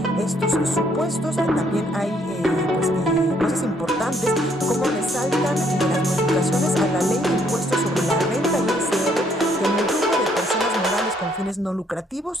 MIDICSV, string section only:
0, 0, Header, 1, 2, 480
1, 0, Start_track
1, 0, Key_signature, 3, "minor"
1, 0, Tempo, 480000
1, 46, Time_signature, 4, 2, 24, 8
1, 11509, End_track
2, 0, Start_track
2, 0, Title_t, "String section"
2, 0, Program_c, 0, 48
2, 0, Note_on_c, 0, 49, 70
2, 0, Note_on_c, 0, 54, 66
2, 0, Note_on_c, 0, 57, 64
2, 44, Note_on_c, 0, 64, 79
2, 3845, Note_off_c, 0, 49, 0
2, 3845, Note_off_c, 0, 54, 0
2, 3845, Note_off_c, 0, 57, 0
2, 3846, Note_off_c, 0, 64, 0
2, 3885, Note_on_c, 0, 54, 67
2, 3886, Note_on_c, 0, 49, 76
2, 3886, Note_on_c, 0, 57, 66
2, 3886, Note_on_c, 0, 66, 81
2, 7687, Note_off_c, 0, 66, 0
2, 7725, Note_on_c, 0, 64, 85
2, 11046, Note_off_c, 0, 49, 0
2, 11046, Note_off_c, 0, 54, 0
2, 11046, Note_off_c, 0, 57, 0
2, 11052, Note_off_c, 0, 64, 0
2, 11509, End_track
0, 0, End_of_file